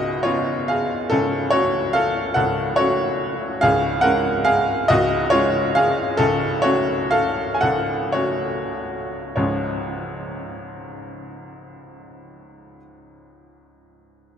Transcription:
upright piano
Already playing: C#1 C#2 F#4 D#5
0.23 B3 C#4 F4 C#5
0.68 G#4 F5
1.10 C#1 C#2 C#4 A4
1.50 A3 C#4 F#4 C#5
1.93 A4 F5
2.34 C#1 C#2 A4 F#5
2.76 A3 C#4 F#4 C#5
3.61 C#1 C#2 G#4 F5
4.01 G#3 C#4 A#4 F#5
4.45 G#4 F5
4.88 C#1 C#2 F#4 D#5
5.30 G#3 C#4 F4 C#5
5.75 G#4 F5
6.17 C#1 C#2 C#4 A4
6.62 A3 C#4 F#4 C#5
7.11 A4 F5
7.55 G#5
7.61 C#1 C#2 A4 F#5
8.12 A3 C#4 F#4 C#5
9.36 C#2 G#2 F3 G#3 C#4 F4 C#5

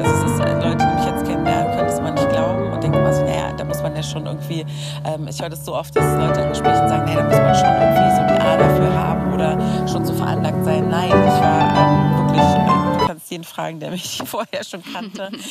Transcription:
grand piano
Already playing: G1 B3 E4 B4 D5 E5 G5
0.04 G1 A#4
0.26 A#3
0.40 E4 D5
0.65 A#3
0.80 D2 G5
1.00 A#3
1.16 D4
1.33 E4
1.46 G#1 F5
1.65 B3
1.79 G#4 D5
2.00 D4
2.17 A1 C#5
2.37 A#3
2.57 G4
2.76 E4
2.84 D2
2.93 A3 D4 F#4 C#5
3.70 D5
5.96 D2 D4 F#4 A4
6.16 A3
6.28 D4 D5
6.49 A3
6.64 A2 A4 D5 F#5
6.84 A3
7.01 D4
7.16 A3 D5
7.31 C#2 A4 C#5 E5
7.49 G3 F#5
7.64 E4 G5
7.81 A3 E5
7.96 G3 F#5
8.14 E4
8.28 G4 E5
8.44 E4 C#5
8.59 D2 F#4 A4 D5
8.77 F#3
8.91 F#4
9.08 A3
9.24 F#3
9.39 F#4
9.58 A3
9.74 F#4
9.90 A2
10.05 F#3
10.20 F#4
10.36 A3
10.53 F#3
10.68 F#4
10.82 A3
10.98 F#4
11.10 G1 G2 G4 B4 D5
11.26 G3 F#5
11.42 D4 G5
11.60 G3 A5
11.75 D3 D5 G5 B5
11.93 G3
12.11 B3
12.27 D4
12.38 F#2 D5 F#5 A5
12.56 A3
12.69 D4 C6
12.87 C5
12.99 A4 B5

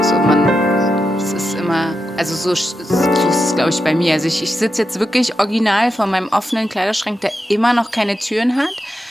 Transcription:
grand piano
Already playing: G3 A#3 D4 F4 A4
0.25 G3 A#3 D4 F4 A4
0.45 G3 A#3 D4 F4 C5
2.90 F#3 B3
2.96 C#4 D4
3.03 A4

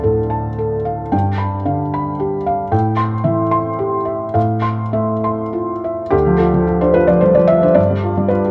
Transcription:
felt piano
Already playing: D2 F5 A5
0.03 A2 A4
0.30 A5
0.58 A4
0.85 F5
1.12 G2 G5
1.38 B5
1.65 D3 F5
1.94 B5
2.20 G4
2.47 F5
2.72 A2 G5
2.97 C6
3.24 E3 E5
3.51 C6
3.79 G4
4.05 E5
4.34 A2 F5
4.62 C6
4.93 A3 E5
5.24 C6
5.53 F4
5.84 E5
6.10 D2 G4
6.27 F3
6.38 F4 A4
6.54 F3
6.67 F4
6.81 D4 C5
6.94 F4 B4
7.08 F3 D5
7.21 G3 C5
7.35 F3 D5
7.47 F4 E5
7.63 D4 C5
7.74 G2 D5
7.90 G3
8.03 F4
8.17 G3
8.28 F4 B4
8.45 G4

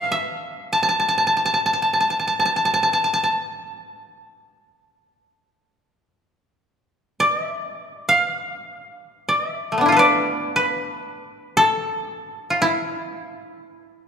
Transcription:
koto
Already playing: D5 F5 A5
0.12 E5
0.73 A5
0.83 A5
0.89 A5
1.00 A5
1.08 A5
1.18 A5
1.27 A5
1.37 A5
1.45 A5
1.54 A5
1.66 A5
1.73 A5
1.82 A5
1.93 A5
2.00 A5
2.10 A5
2.19 A5
2.27 A5
2.40 A5
2.45 A5
2.56 A5
2.65 A5
2.74 A5
2.83 A5
2.93 A5
3.04 A5
3.14 A5
3.24 A5
7.20 D5
7.45 E5
8.09 F5
9.29 D5
9.50 E5
9.72 A3
9.78 B3 D4
9.86 E4 F4
9.92 A4
9.97 B4 D5
10.56 B4
11.57 A4
12.50 F4
12.62 E4

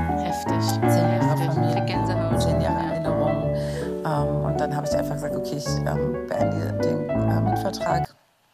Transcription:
grand piano
0.08 G#3 D4 F#5
0.30 G#5
0.46 A2 C#4 A#5
0.68 G5
0.82 A#2 D4 F#5
1.04 G5
1.20 C#3 A#5
1.41 G5
1.56 A#2 D4 F#5
1.76 G5
1.93 A1 A2 A5
2.15 E5
2.31 E1 E2 D5
2.52 E5
2.67 E3 C#4 A5
2.91 E5
3.05 A1 A2 D5
3.27 E5
3.42 D2 D3 D5
3.74 B4
3.81 F#3 D4 A4
4.10 D5
4.17 D2 D3
4.47 E5
4.55 F#3 C4 A4 F#5
4.83 D5
4.91 G1 G2 E5
5.22 D5
5.30 G3 B3 F#4
5.65 D2 D3 C#5
5.95 B4
6.02 G3 B3 F#4
6.14 C#5
6.33 D5
6.40 G#1 G#2 F5
6.71 D5
6.79 B3 D4 F4 B4
7.09 E5
7.14 A1 A2
7.28 G5
7.46 F#5
7.51 A3 C#4 E4 G5
7.80 E5
7.89 D2 D3 F#5

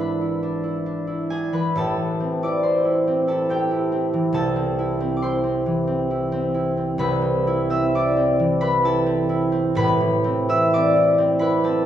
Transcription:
harp
Already playing: G#1 G#2 E3 E4 G#4 D5 G#5
0.00 D4 B4 B5
0.21 E4
0.43 D4
0.64 E4
0.86 D4
1.07 E4
1.30 D4 G#4 G#5
1.52 E3 B4 B5
1.75 A1 A2 A4 A5
1.97 E3
2.20 C4
2.43 E4 D5 D6
2.63 C4 C5 C6
2.84 E4
3.07 C4
3.27 E4 A4 A5
3.49 C4 G4 G5
3.71 E4
3.92 C4
4.13 E3
4.33 C2 C3 A4 A5
4.56 C4
4.79 E4
5.00 C4
5.17 D6
5.22 E4 C5 C6
5.44 C4
5.66 E3
5.87 C4
6.11 E4
6.32 C4
6.54 E4
6.77 C4
6.98 C2 C3 B4 B5
7.22 C4
7.47 E4
7.70 C4 E5 E6
7.95 E4 D5 D6
8.17 C4
8.39 E3
8.61 C4 B4 B5
8.84 E4 A4 A5
9.06 C4
9.29 E4
9.52 C4
9.75 A1 A2 B4 B5
10.01 E3
10.24 C4
10.49 E4 E5 E6
10.73 C4 D5 D6
10.96 E4
11.18 C4
11.39 E4 B4 B5
11.64 C4 A4 A5

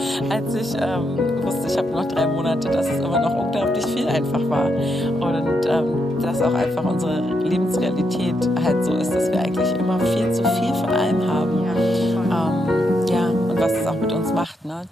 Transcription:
felt piano
Already playing: F#2 C#3 A#3 C#4 F#4 G#4
0.20 C#3
0.46 A#3
0.71 F#2
0.95 C#3
1.18 A#3 B4
1.43 C#4
1.66 F#4 C#5
1.93 C#4
2.16 C#3 D#5
2.43 A#3
2.66 F#2 C#5
2.90 C#3
3.14 A#3 F5
3.38 C#4
3.61 F#4 D#5
3.85 A#3
4.09 C#3
4.33 A#3
4.54 F#2 C#5
4.78 C#3
5.02 A#3
5.23 C#4
5.46 F#4 A#4
5.71 A#3
5.93 C#3
6.16 A#3
6.33 C#5
6.40 B2 B4
6.61 B3
6.83 F#3
7.07 D#4
7.30 F#4
7.52 F#3
7.74 B3
7.98 F#3
8.20 B2
8.41 B3
8.66 F#3 B4
8.88 D#4
9.11 F#4 C#5
9.33 F#3
9.57 B3 D#5
9.80 F#3
9.99 A#2 C#5
10.24 A#3
10.45 F#3 F5
10.68 C#4
10.88 F#4 D#5
11.10 F#3
11.31 A#3
11.53 F#3
11.76 A#2 C#5
12.01 A#3
12.24 F#3
12.46 C#4
12.68 F#4 A#4
12.89 F#3
13.12 A#3
13.33 F#3
13.57 A2 C#5
13.80 E3
14.01 A3
14.25 C#4

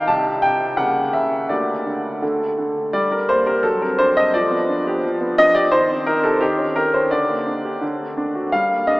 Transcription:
grand piano
0.07 C2 C3 D#4 G4 A5
0.42 C3 G5
0.77 C#3 A#3 G4 F#5
1.13 C#3 E5
1.49 D2 D3 A#3 G4 D5
1.86 D3
2.22 D3 A3 A4
2.58 D3
2.93 G3 D5
3.11 G3 A#4
3.29 A#3 C5
3.46 G4 A#4
3.63 F#3 A4
3.82 C4 A#4
3.99 D4 C5
4.17 A4 D#5
4.34 F3 D5
4.51 B3
4.69 D4
4.87 G4
5.04 F3
5.21 B3
5.38 D4 D#5
5.55 G4 D5
5.72 D#3 C5
5.89 C4
6.06 D#4 A#4
6.24 G4 A4
6.41 D#3 G4
6.58 C#4
6.76 D#4 A#4
6.94 C#4 C5
7.11 D3 D5
7.28 A#3
7.46 D4
7.65 G4
7.82 D3
8.00 A3
8.17 D4
8.35 F#4
8.52 G3 F5
8.69 A#3
8.87 D4 D#5

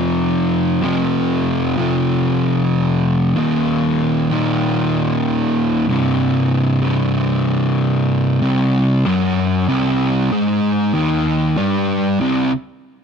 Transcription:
distorted electric guitar
Already playing: F2 C3 F3
0.82 F2 C3 F3
1.77 F2 C3 F3
3.35 D#2 A#2 D#3
4.30 D#2 A#2 D#3
5.88 C2 G2 C3
6.82 C2 G2 C3
8.42 C2 C3
9.05 F#2 F#3
9.68 C2 C3
10.32 G#2 G#3
10.94 D#2 D#3
11.57 G2 G3
12.20 C2 C3

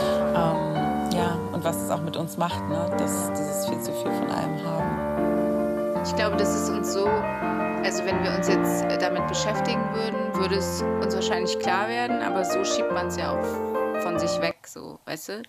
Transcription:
grand piano
0.00 D2 A3 C4 F#4 D5
0.37 D#2 G3 A#3 G4
0.54 A#5
0.75 D2 A3 C4 D4 F#5
1.18 G2 A#4
1.64 G3 A#3 D4
2.50 G2 A#5
2.71 D5
2.91 G3 A#3 D4 G4
3.11 D5
3.28 G4
3.48 D5
3.67 A#2 A#5
3.85 D5
4.05 G3 A#3 D4 G4
4.25 D5
4.44 G4
4.63 D5
4.79 D2 A5
4.98 D5
5.17 F3 A3 D4 F4
5.37 D5
5.58 F4
5.77 D5
5.95 F2 A5
6.13 D5
6.31 F3 A3 D4 F4
6.51 D5
6.69 F4
6.88 D5
7.05 C2 A5
7.23 D#5
7.42 F3 A3 D#4 F4
7.59 D#5
7.77 F4
7.94 D#5
8.11 A#1 A#5
8.28 D5
8.47 F3 A#3 D4 F4
8.64 D5
8.83 F4
9.01 D5
9.18 D#2 C6
9.34 C5
9.54 G3 C4 G4
9.74 C5
9.94 G4
10.14 C5
10.34 F2 C6
10.56 C5
10.79 A3 C4 A4
11.00 C5
11.22 A4
11.43 C5
11.64 A#2 G5
12.09 A#3 D4 F4 F5
12.30 G5
12.41 F5
12.49 A#3 D4 F4 D#5
12.71 D5
12.80 A#4
12.90 F2 C5
13.20 D5
13.31 A3 D#4 G4 C5
13.43 A#4
13.54 A4
13.74 A3 D#4 G4 C5
13.94 D#5
14.15 A#1 D5

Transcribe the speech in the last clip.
voll. Ähm, ja und was es auch mit uns macht, ne? dass ja. dieses viel zu viel von allem haben. Ich glaube, das ist uns so also wenn wir uns jetzt damit beschäftigen würden, würde es uns wahrscheinlich klar werden, aber so schiebt man es ja auch von sich weg, so, weißt du?